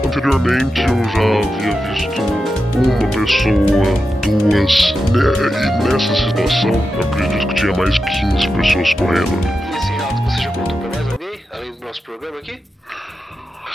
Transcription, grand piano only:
Already playing: C#5
0.76 A#3 C#4 F4 G4 F5
0.86 F#5
0.90 G5
1.05 A5
1.16 A3 C#4 E4 F#4 A#5
1.32 A#3 D4 F4 G4 G#5
1.45 G5
1.63 F5
1.74 E5
1.90 G4
2.04 A#4
2.15 G#3 C4 D#4 G#4 C#5
2.31 C5
2.46 A#4
2.60 G#4
2.76 F#4
2.88 G4
3.00 G#3 C4 D#4 G4
3.32 C5
3.44 C#5
3.72 D5
3.84 G#3 C4 D4 F4
4.42 A#4
4.54 C#5
4.83 D#5
4.95 G3 A#3 C#4 F4
5.26 C#5
5.54 D#5
5.65 F5
5.79 G#3 C4 D#4 G4
6.07 G#3 B3 D4 G#4 D5
6.36 D#5
6.49 F5
6.62 D#2 G3 A#3 C#4 D#4
6.93 C#5
7.19 G3 A#3 C#4 F4 D#5
7.32 D#5
7.77 D#5
8.03 G5
8.31 G3 A#3 C#4 F4 F5
8.61 D#5
8.73 C#5
8.98 G3 A#3 C#4 F4
9.26 G3 A#3 C#4 F4
9.45 G5
9.73 A#5
10.01 G#5
10.28 G5
10.41 F5
10.55 G3 A#3 C#4 F4
11.12 B4

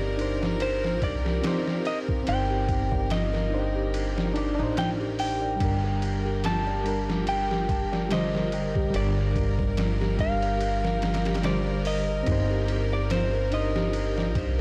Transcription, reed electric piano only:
Already playing: C4 D#4 C5
0.17 D4 D#4 C5
1.43 C4 D#4
1.47 C5
2.24 C4
2.28 D#4
2.32 C5
3.50 D4 D#4
3.54 C5
4.34 D4 D#4
4.38 D5
4.55 D4
4.59 D#4
4.63 C5
5.56 G3
5.60 D4
5.65 A#4
6.84 G3 D4
6.88 A#4
8.09 D3 G3
8.14 C5
8.91 G3 D4
8.99 A#4
10.18 G3 D4 A#4
11.42 D3 G3
11.46 C5
12.23 C4
12.27 D#4
12.32 C5
13.51 D4 D#4
13.55 C5

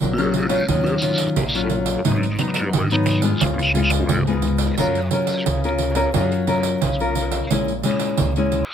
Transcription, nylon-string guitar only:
Already playing: F#3 C#4 F4
0.00 A#2
0.18 F#3 C#4 F4
0.48 F#3 C#4 F4
0.68 D#3 F#3 C#4 F4
1.01 F#3 C#4 F4
1.36 A#2
1.54 F#3 C#4 F4
2.04 G#2 F#3 B3 D#4
2.39 F#3 B3 D#4
2.73 D#3
2.91 F#3 B3 D#4
3.23 G#3 B3 F4
3.41 C#3
3.74 G#3 B3 F4
4.10 G#2
4.27 G#3 B3 F4
4.78 F#3 C#4 F4 A#4
5.12 C#4 F4 A#4
5.47 C#3
5.64 C#4 F4 A#4
5.95 C#4 F4 A#4
6.14 F#3 C#4 F4 A#4
6.47 C#4 F4 A#4
6.82 C#3
7.00 C#4 F4 A#4
7.51 A#2 G#3 C#4 E4
7.84 G#3 C#4 E4
8.19 A#2
8.37 G#3 C#4 E4

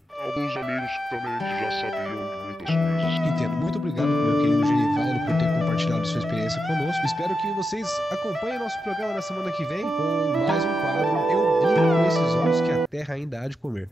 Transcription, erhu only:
0.12 D5
0.56 G5
0.62 E5
0.78 G5
1.26 A5
1.42 G5
1.93 E5
2.06 D5
2.65 E5 G5
4.00 D5
4.63 A5
4.96 G5
5.21 G5
5.27 E5
5.61 D5
5.91 D5
6.24 E5
6.55 G5
6.87 G5
7.05 A5
7.19 A5
7.84 D5
8.35 E5
8.51 G5
8.84 G5
9.02 E5
9.18 D5
9.84 D5
10.34 E5
10.51 G5
11.04 A5
11.17 A5
11.64 G5
11.84 E5
12.15 D5
12.46 B4

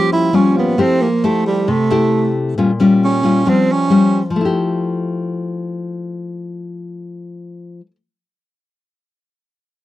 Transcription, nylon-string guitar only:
Already playing: F3 G3 C#4 F4
0.33 G3 C#4 F4
0.78 F3 A3 E4 G4
1.24 A3 E4 G4
1.68 C3
1.90 A3 E4 G4
2.58 A#2 G3 C#4 F4
2.80 G3 C#4 F4
3.23 G3 C#4 F4
3.46 F3 G3 C#4 F4
3.90 G3 C#4 F4
4.30 F3
4.36 A3
4.41 E4
4.45 G4

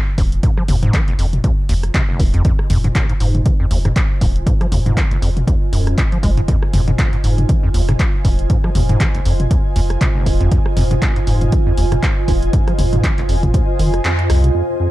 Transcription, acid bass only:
0.18 G#2
0.43 G#2
0.57 F3
0.68 D#2
0.83 G#2
0.94 F3
1.08 F1
1.19 F2
1.44 D#2
1.69 D#2
1.94 C3
2.09 F1
2.20 F2
2.34 F2
2.45 F2
2.70 F2
2.84 G#2
2.95 F1
3.10 G#2
3.20 G#2
3.46 F3
3.60 F2
3.71 D#2
3.85 G#2
4.21 G#2
4.47 G#2
4.61 F3
4.72 D#2
4.86 G#2
4.97 F3
5.11 F1
5.22 F2
5.47 D#2
5.73 F#2
5.98 F2
6.12 F3
6.23 G#3
6.37 G#2
6.48 F2
6.74 F2
6.88 G#2
6.99 F1
7.13 G#2
7.24 G#2
7.49 F3
7.63 F2
7.74 D#2
7.89 G#2
8.25 G#2
8.50 G#2
8.64 F3
8.75 D#2
8.89 G#2
9.00 F3
9.14 F1
9.25 F2
9.51 D#2
9.76 D#2
10.01 C3
10.15 F1
10.26 F2
10.40 F2
10.77 F2
10.91 G#2
11.02 F1
11.16 G#2
11.27 G#2
11.52 F3
11.67 F2
11.78 D#2
11.92 G#2
12.28 G#2
12.53 G#2
12.67 F3
12.78 D#2
12.93 G#2
13.04 F3
13.18 F1
13.29 F2
13.54 D#2
13.79 D#3
14.04 F2
14.19 F#2
14.30 F2
14.44 C3
14.55 F2
14.80 F2

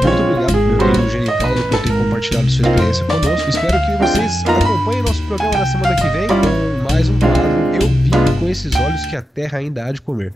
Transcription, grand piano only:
0.03 G#3 C4 C#4 F4
0.07 C#5
0.37 F4
0.54 G#4
0.79 G3 B3 C#4 F#4 C5
0.98 C#5
1.28 D#5
1.44 B4
1.73 A4
1.90 A#4
2.63 A#3 C4 D#4 F4
2.79 C5
3.10 D5
3.26 D#5
3.57 E5
3.73 F5
4.00 G#3 C4 D4 F4 G5
4.19 G#5
4.45 A#3 B3 D#4 F4 A#5
4.65 B5
5.40 G#5
5.55 G5
5.85 F5
6.01 D#5
6.29 G3 C#4 E4 F4 D5
6.46 C#5
7.22 G#3 C4 D4 F4
8.12 G#3 B3 D4 F4
8.75 G5

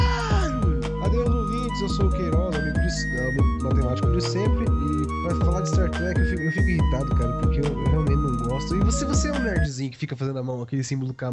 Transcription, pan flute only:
0.41 D#5
0.62 A#4
1.05 B4
2.11 C#5
2.32 D#5
2.75 E5
3.81 D#5
4.03 A#4
4.45 B4
5.52 C#5
5.73 D#5
6.16 A#4
7.22 D#5
7.43 A#4
7.86 B4
8.92 C#5
9.13 D#5
9.56 E5

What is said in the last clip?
Adeus, ouvintes. Eu sou o Queiroz, amigo, de, amigo matemático de sempre. E pra falar de Star Trek, eu fico, eu fico irritado, cara, porque eu, eu realmente não gosto. E você, você é um nerdzinho que fica fazendo a mão, aquele símbolo com a